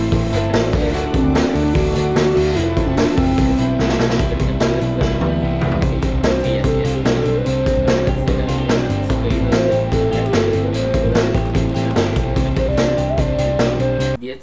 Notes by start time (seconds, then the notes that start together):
Already playing: A2 A3 C4 E4 A4 C5 E5 C6
0.12 A1 E3 A3 C4 E4 A4, kick, hi-hat pedal, open hi-hat
0.32 G1 C4 E4 A4 A5, hi-hat pedal, open hi-hat
0.36 A3
0.52 A1 A2 E3 A3 C4 E4 C5 D5, snare, hi-hat pedal, open hi-hat
0.71 D2 F#3 A3 D4 F#4 A4 D5 F#5 D6, kick, hi-hat pedal, open hi-hat
0.76 D3
0.94 D3 F#4, hi-hat pedal, open hi-hat
1.12 C4 D4 F#4 A4, kick, hi-hat pedal, open hi-hat
1.24 D2
1.33 D3 F#3 A3 D4 F#4 C5, snare, hi-hat pedal, open hi-hat
1.53 D2 A3 D4 F#4 A4, hi-hat pedal, open hi-hat
1.58 F#3
1.73 D2 D3 F#3 A3 D4 F#4 A4, kick, hi-hat pedal, open hi-hat
1.78 D4
1.94 D2 F#3 A3 D4 F#4 A4, hi-hat pedal, open hi-hat
2.15 D2 D3 F#3 A3 D4 F#4 A4, snare, hi-hat pedal, open hi-hat
2.35 D2 A3 D4 F#4 A4, hi-hat pedal, open hi-hat
2.54 F1 F2 C3 E3 F3 E4 F4 A4 E5 A5, hi-hat pedal, open hi-hat
2.58 A3 C4
2.76 C4 E4 F4 A4, kick, hi-hat pedal, open hi-hat
2.86 F1 C4
2.95 F2 C3 E3 A3 D4 E4 F4 A4, snare, hi-hat pedal, open hi-hat
2.99 C4
3.16 F1 A3 C4 E4 F4 A4, kick, hi-hat pedal, open hi-hat
3.20 E3
3.37 C2 C3 G3 B3 C4 E4 B4 G5, kick, hi-hat pedal, open hi-hat
3.41 E4
3.57 B1 G3 B3 C4 E4 B4, hi-hat pedal, open hi-hat
3.78 C2 C3 G3 B3 C4 E4 B4, snare
3.89 snare
3.99 B1 G3 C4 E4 B4, snare
4.10 snare
4.19 C2 C3 G3 B3 E4, kick, closed hi-hat
4.39 C2 G3, kick, closed hi-hat
4.60 C2 C3 G3 B3 E4, snare, closed hi-hat
4.81 B1 G3, closed hi-hat
5.01 C2 C3 G3 B3 E4, kick, snare
5.21 D2 G3 B3 E4, high tom
5.25 G3
5.42 C2 C3 G3 B3 E4
5.61 C2 G3 B3 E4, floor tom
5.72 floor tom
5.82 C2 C3 G3 C4 D4 G4 C5, kick, closed hi-hat
6.02 G3 C4 D4 G4 C5, kick, closed hi-hat
6.13 C2
6.22 C2 D4 G4 C5, snare, closed hi-hat
6.42 C2 C4 D4 G4 C5, closed hi-hat
6.46 G3
6.62 C2 C3 G3 C4 D4 G4 A4 C5, kick, closed hi-hat
6.84 C2 G3 C4 D4 F4 G4 C5, closed hi-hat
6.95 G4
7.03 B1 C3 G3 C4 D4 G4 A4 C5, snare, closed hi-hat
7.07 D4
7.25 B1 G3 C4 D4 G4 C5, closed hi-hat
7.37 B4
7.44 C2 C3 G3 C4 D4 G4 C5, closed hi-hat
7.65 G3 C4 D4 G4 C5, kick, closed hi-hat
7.77 C2
7.86 C2 C4 D4 G4 C5, snare, closed hi-hat
7.98 D4
8.06 C2 D4 G4 C5, kick, closed hi-hat
8.26 C2 C3 G3 C4 D4 G4 C5, kick, closed hi-hat
8.46 C2 G3 C4 D4 F4 G4 A4, closed hi-hat
8.58 G4
8.67 B1 C3 G3 C4 D4 G4 C5, snare, closed hi-hat
8.88 G1 G3 C4 D4 G4 C5, closed hi-hat
9.09 A1 A2 E3 G3 C4 E4 G4 A4, kick, closed hi-hat
9.30 G3 C4 E4 G4 A4, kick, closed hi-hat
9.41 A1
9.50 A1 C4 E4 G4 A4 C5, snare, closed hi-hat
9.71 A1 G3 C4 E4 G4 A4, closed hi-hat
9.91 A1 A2 E3 G3 C4 E4 G4 A4, kick, closed hi-hat
10.11 A1 G3 C4 E4 G4 C5, closed hi-hat
10.25 G4
10.32 G1 E3 G3 C4 E4 G4 A4, snare, closed hi-hat
10.52 G1 G3 C4 E4 G4 A4, closed hi-hat
10.65 B4
10.72 A1 A2 E3 G3 C4 E4 G4 A4 C5, closed hi-hat
10.93 G3 C4 E4 G4 A4, kick, closed hi-hat
11.04 A1
11.14 A1 C4 E4 G4 A4, snare, closed hi-hat
11.33 A1 G3 C4 E4 G4 A4, kick, closed hi-hat
11.54 A1 A2 E3 G3 C4 E4 G4 A4, kick, closed hi-hat
11.74 A1 G3 C4 E4 G4 A4, closed hi-hat
11.95 G1 E3 G3 C4 D4 E4 G4 A4, snare, closed hi-hat
12.05 E4
12.15 B1 C4 E4 G4 A4, kick, closed hi-hat
12.19 G3
12.34 C2 C3 G3 C4 D4 G4 C5, kick, closed hi-hat
12.38 D4
12.55 C4 D4 G4 C5, kick, closed hi-hat
12.61 G3
12.68 C2 D5
12.75 C2 D4 G4 C5, snare, closed hi-hat
12.95 C2 D4 G4 C5, closed hi-hat
13.10 E5
13.17 C2 C3 G3 C4 D4 G4 C5 D5, kick, closed hi-hat
13.37 C2 C4 D4 G4 C5, closed hi-hat
13.41 G3
13.58 B1 C3 G3 C4 D4 G4 C5, snare, closed hi-hat
13.77 B1 C4 D4 G4 C5, closed hi-hat
13.81 G3
13.99 C2 C3 G3 C4 D4 G4 C5, closed hi-hat